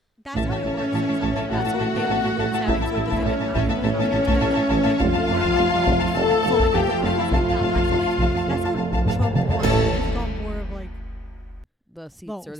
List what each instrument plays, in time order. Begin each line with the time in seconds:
0.35 tuba A1, double bass section A1, cello section A2, timpani A2, trombone section E3 A3, viola section C#4, french horn section C#4, violin section C#5 E5 A5, taiko
0.50 cello section A2, violin section E5 A5
0.64 tuba A1, double bass section A1, cello section A2, violin section E5 A5
0.77 cello section A2, violin section E5 A5
0.93 tuba A1, double bass section A1, cello section A2, violin section E5 A5
1.08 cello section A2, violin section E5 A5
1.22 tuba A1, double bass section A1, cello section A2, violin section E5 A5, taiko
1.36 cello section A2, violin section E5 A5
1.51 tuba A1, double bass section A1, cello section A2, viola section F#4, french horn section F#4, violin section E5 F#5 A5
1.64 cello section A2, violin section E5 A5
1.79 tuba A1, double bass section A1, cello section A2, violin section E5 A5
1.94 cello section A2, violin section E5 A5
2.09 tuba A1, double bass section A1, cello section A2, violin section E5 A5
2.24 cello section A2, violin section E5 A5
2.38 tuba A1, double bass section A1, cello section A2, violin section E5 A5
2.53 cello section A2, violin section E5 A5
2.66 tuba A1, double bass section A1, cello section A2, viola section E4, french horn section E4, violin section E5 A5, taiko
2.81 cello section A2, violin section E5 A5
2.94 tuba A1, double bass section A1, cello section A2, violin section E5 A5
3.09 cello section A2, violin section E5 A5, taiko
3.24 tuba A1, double bass section A1, cello section A2, viola section C#4, violin section C#5 E5 A5
3.29 french horn section C#4
3.40 cello section A2, violin section E5 A5
3.53 tuba A1, double bass section A1, cello section A2, viola section C#4, french horn section C#4, violin section C#5 E5 A5, taiko
3.68 cello section A2, viola section B3, violin section B4 E5 A5
3.73 french horn section B3
3.83 double bass section A1, tuba A1, cello section A2, viola section C#4, violin section C#5 E5 A5
3.87 french horn section C#4
3.98 cello section A2, violin section E5 A5
4.12 double bass section A1, tuba A1, cello section A2, violin section E5 A5
4.26 cello section A2, violin section E5 A5, taiko
4.40 double bass section A1, tuba A1, cello section A2, violin section E5 A5
4.53 cello section A2, violin section E5 A5
4.69 double bass section A1, tuba A1, cello section A2, violin section E5 A5
4.83 cello section A2, violin section E5 A5
4.98 tuba F1, double bass section F1, cello section F2, trombone section F3 A3, viola section F4, french horn section F4, violin section F5 A5, taiko
5.13 cello section F2, violin section F5 A5
5.27 double bass section F1, tuba F1, cello section F2, violin section F5 A5
5.40 cello section F2, violin section F5 A5, taiko
5.55 double bass section F1, tuba F1, cello section F2, violin section F5 A5
5.70 violin section F5 A5
5.74 cello section F2
5.82 tuba F1, violin section F5 A5
5.87 double bass section F1, cello section F2, taiko
5.99 violin section F5 A5
6.03 cello section F2
6.15 tuba F1, double bass section F1, cello section F2, french horn section A4, viola section A4, violin section F5 A5
6.29 cello section F2, violin section F5 A5
6.43 tuba F1, double bass section F1, cello section F2, violin section F5 A5
6.58 cello section F2, violin section F5 A5, taiko
6.73 tuba F1, double bass section F1, cello section F2, viola section G4, french horn section G4, violin section F5 G5 A5
6.88 cello section F2, violin section F5 A5
7.01 tuba F1, double bass section F1, cello section F2, viola section F4, french horn section F4, violin section F5 A5
7.17 cello section F2, viola section E4, french horn section E4, violin section E5 F5 A5
7.30 tuba F1, double bass section F1, cello section F2, viola section F4, violin section F5 A5, taiko
7.34 french horn section F4
7.47 cello section F2, violin section F5 A5, taiko low-mid
7.61 tuba F1, double bass section F1, cello section F2, violin section F5 A5, taiko low-mid
7.75 cello section F2, violin section F5 A5, taiko
7.89 double bass section F1, tuba F1, cello section F2, violin section F5 A5, taiko low-mid
8.05 cello section F2, violin section F5 A5
8.18 double bass section F1, tuba F1, cello section F2, violin section F5 A5, taiko
8.35 cello section F2, violin section F5 A5
8.47 tuba F1, double bass section F1, cello section F2, violin section F5 A5
8.64 cello section F2, violin section F5 A5
8.76 tuba F1, double bass section F1, cello section F2, violin section F5 A5
8.91 cello section F2, violin section F5 A5, taiko
9.06 double bass section F1, tuba F1, cello section F2, violin section F5 A5, taiko low-mid
9.20 cello section F2, violin section F5 A5, taiko low-mid
9.34 double bass section F1, tuba F1, cello section F2, violin section F5 A5, taiko mid
9.49 cello section F2, violin section F5 A5, taiko low
9.63 tuba A1, double bass section A1, timpani A2, cello section A2, trombone section E3 C#4, viola section A4, french horn section A4, violin section C#5 A5, concert bass drum, taiko low, crash